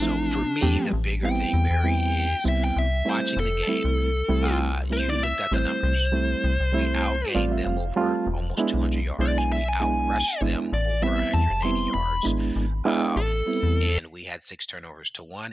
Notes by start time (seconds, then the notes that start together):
Already playing: A1 D4
0.01 F3 A3 C4 E4
0.61 E2 F3 A3 C4 G4
0.93 A1
1.23 G3 B3 C4 E4 G5
1.53 E2
1.70 E2
1.84 G3 B3 C4 E4
2.44 C2 G3 B3 C4 E4
2.48 E5
2.64 G5
2.76 C2 E5
3.05 G3 A3 C4 E4
3.09 C5
3.37 F1 A4
3.67 G3 A3 C4 E4
3.84 C2
4.29 C2 G3 A3 C4 E4
4.90 G3 A3 C4 E4 C5
5.09 D5
5.23 E5
5.51 A1 G3 A3 C4 E4 C5
5.83 C2
6.12 G3 A3 C4 E4
6.44 C2
6.60 C2
6.72 G3 A3 C4 E4
7.34 A1 G3 A3 C4 F4 D5
7.52 E5
7.65 F1 F5
7.96 G3 A3 C4 F4 A5
8.27 E1
8.57 G#3 B3 D4 E4
8.74 B1
9.19 B1 G#3 B3 D4 E4 D5
9.38 G#5
9.52 E5
9.68 G#5
9.80 G#3 B3 D4 E4 G#5
10.41 G#1 G#3 B3 D4 E4
10.73 A1 D5
11.02 G3 B3 C4 E4 E5
11.34 E2 A5
11.50 F1
11.63 G3 B3 C4 E4 C6
11.94 E1 B5
12.23 G#1 G#3 B3 D4 E4
12.56 G#1
12.85 G#3 B3 D4 E4
13.16 A1 A4
13.46 G3 B3 C4 E4
13.63 E2